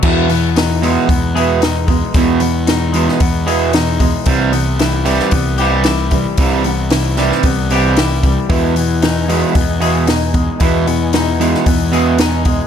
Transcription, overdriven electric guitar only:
\new Staff \with { instrumentName = "Overdriven electric guitar" } { \time 4/4 \key e \major \tempo 4 = 114 e8 b8 dis'8 gis8 b8 gis'8 dis'8 gis8 | e8 b8 dis'8 gis8 b8 gis'8 dis'8 gis8 | c8 b8 e'8 g8 b8 g'8 e'8 g8 | c8 b8 e'8 g8 b8 g'8 e'8 g8 |
e8 b8 dis'8 gis8 b8 gis'8 dis'8 gis8 | e8 b8 dis'8 gis8 b8 gis'8 dis'8 gis8 | }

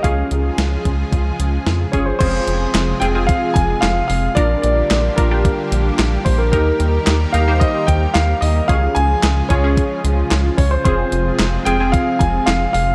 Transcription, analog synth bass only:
\new Staff \with { instrumentName = "Analog synth bass" } { \clef bass \time 4/4 \key f \minor \tempo 4 = 111 des,8 des,8 des,8 des,8 des,8 des,8 f,8 g,,8 | f,,8 f,,8 f,,8 f,,8. r16 f,,8 f,,8 f,,8 | bes,,8 bes,,8 bes,,8 bes,,8. r16 bes,,8 bes,,8 bes,,8 | ees,8 ees,8 ees,8 ees,8. r16 ees,8 ees,8 ees,8 |
des,8 des,8 des,8 des,8. r16 des,8 des,8 des,8 | f,,8 f,,8 f,,8 f,,8. r16 f,,8 f,,8 f,,8 | }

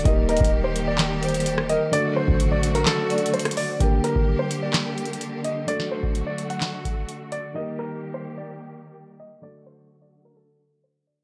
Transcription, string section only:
\new Staff \with { instrumentName = "String section" } { \time 4/4 \key g \minor \tempo 4 = 128 << { <g bes g'>1 | <fis a fis'>1 | <g bes g'>1 | <fis a fis'>1 |
<g bes g'>1 | <fis a fis'>1 | } \\ { ees1 | d1 | d1~ | d1 |
ees1 | d1 | } >> }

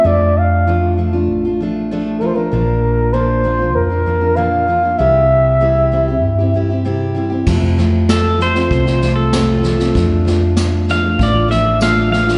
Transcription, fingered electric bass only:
\new Staff \with { instrumentName = "Fingered electric bass" } { \clef bass \time 4/4 \key f \major \tempo 4 = 97 f,2 a,,2 | bes,,2 f,2 | c,2 g,2 | f,2 c,2 |
f,2 a,,2 | }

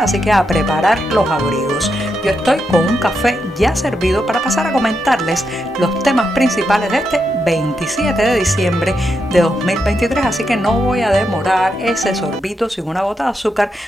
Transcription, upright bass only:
\new Staff \with { instrumentName = "Upright bass" } { \clef bass \time 6/8 \key c \minor \tempo 4. = 135 g,,4. g,,8 r4 | ees,4. bes,,8 r4 | aes,,4. ees,8 r4 | g,,4. d,8 r4 |
c,4. d,8 r4 | \key g \major r2. | r2. | r2. |
r2. | g,,4 g,,16 r16 g,4. | c,4 c,16 r16 c4. | d,4 d,16 r16 d4. |
g,,4 g,,16 r16 g,4. | \key c \major r2. | }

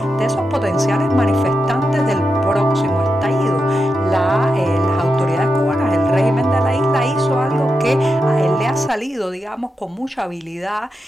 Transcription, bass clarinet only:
\new Staff \with { instrumentName = "Bass clarinet" } { \clef bass \time 5/4 \key c \major \tempo 4 = 168 c4 g,4 c4 g,4 c4 | c4 g,4 c4 g,4 c4 | c4 g,4 c4 g,4 c4 | c4 g,4 c4 g,4 c4 |
c4 d4 c4 d4 c4 | }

